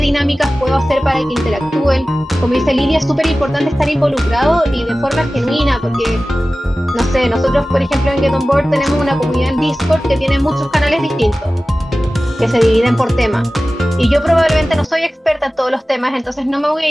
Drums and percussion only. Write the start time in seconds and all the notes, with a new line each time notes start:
0.43 snare, clap
1.37 snare, clap
2.31 snare, clap
3.25 snare, clap
3.83 clap
4.18 snare, clap
5.12 snare, clap
6.06 snare, clap
7.00 snare, clap
7.93 snare, clap
8.41 closed hi-hat
8.52 closed hi-hat
8.76 closed hi-hat
8.87 snare, clap, closed hi-hat
8.99 closed hi-hat
9.23 closed hi-hat
9.34 closed hi-hat
9.46 closed hi-hat
9.69 closed hi-hat
9.81 snare, clap, closed hi-hat
9.93 closed hi-hat
10.16 closed hi-hat
10.28 kick, closed hi-hat
10.40 closed hi-hat
10.63 closed hi-hat
10.75 kick, snare, clap, closed hi-hat
10.87 closed hi-hat
11.10 closed hi-hat
11.22 kick, closed hi-hat
11.33 clap, closed hi-hat
11.57 closed hi-hat
11.69 kick, closed hi-hat, high tom
11.80 closed hi-hat, mid tom
11.92 mid tom
12.04 closed hi-hat, floor tom
12.15 kick, closed hi-hat, crash, shaker
12.27 closed hi-hat, shaker
12.39 shaker
12.51 closed hi-hat, shaker
12.62 kick, snare, clap, closed hi-hat, shaker
12.74 closed hi-hat, shaker
12.86 shaker
12.98 closed hi-hat, shaker
13.09 kick, closed hi-hat, shaker
13.21 closed hi-hat, shaker
13.33 shaker
13.45 closed hi-hat, shaker
13.56 kick, snare, clap, closed hi-hat, shaker
13.68 closed hi-hat, shaker
13.80 shaker
13.91 closed hi-hat, shaker
14.03 kick, closed hi-hat, shaker
14.15 closed hi-hat, shaker
14.27 open hi-hat, shaker
14.38 closed hi-hat, shaker
14.50 kick, snare, clap, closed hi-hat, shaker
14.62 closed hi-hat, shaker
14.73 open hi-hat, shaker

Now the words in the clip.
dinámicas puedo hacer para que interactúen. Como dice Lilia, es súper importante estar involucrado y de forma genuina, porque no sé, nosotros, por ejemplo, en Get On Board tenemos una comunidad en Discord que tiene muchos canales distintos, que se dividen por tema. Y yo probablemente no soy experta en todos los temas, entonces no me voy a